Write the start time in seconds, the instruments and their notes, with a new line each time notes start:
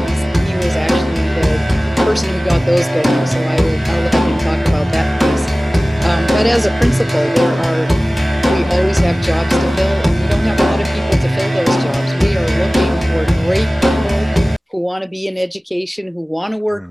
0.08 fingered electric bass D2, ride
0.35 fingered electric bass F2, kick, ride
0.62 fingered electric bass D2, ride
0.88 fingered electric bass D2, snare, ride
1.16 fingered electric bass D2, ride
1.43 fingered electric bass D2, kick, ride
1.69 fingered electric bass D2, kick, ride
1.97 fingered electric bass D2, snare, ride
2.23 ride
2.50 fingered electric bass C3, kick, ride
2.77 ride
3.04 fingered electric bass C3, snare, ride
3.31 fingered electric bass C3, ride
3.58 fingered electric bass D2, kick, ride
3.85 fingered electric bass D2, ride
4.12 fingered electric bass D2, snare, ride
4.39 fingered electric bass D2, ride
4.66 fingered electric bass F2, kick, ride
4.93 fingered electric bass D2, ride
5.20 fingered electric bass D2, snare, ride
5.47 fingered electric bass D2, ride
5.74 fingered electric bass D2, kick, ride
6.01 fingered electric bass D2, ride
6.28 fingered electric bass D2, snare, ride
6.55 ride
6.82 fingered electric bass C3, kick, ride
7.09 ride
7.36 fingered electric bass C3, snare, ride
7.63 fingered electric bass C3, ride
7.90 fingered electric bass D2, kick, ride
8.17 fingered electric bass D2, ride
8.43 fingered electric bass D2, snare, ride
8.71 fingered electric bass D2, ride
8.97 fingered electric bass F2, kick, ride
9.24 fingered electric bass D2, ride
9.50 fingered electric bass D2, snare, ride
9.65 snare
9.77 fingered electric bass D2, ride
10.04 fingered electric bass D2, kick, ride
10.31 fingered electric bass D2, kick, ride
10.58 fingered electric bass D2, snare, ride
10.85 ride
11.12 fingered electric bass C3, kick, ride
11.39 ride
11.66 fingered electric bass C3, snare, ride
11.93 fingered electric bass C3, ride
12.20 fingered electric bass D2, kick, ride
12.47 fingered electric bass D2, ride
12.74 fingered electric bass D2, snare, ride
13.01 fingered electric bass D2, ride
13.28 fingered electric bass F2, kick, ride
13.55 fingered electric bass D2, ride
13.82 fingered electric bass D2, snare, ride
14.09 fingered electric bass D2, ride
14.36 fingered electric bass D2, kick, ride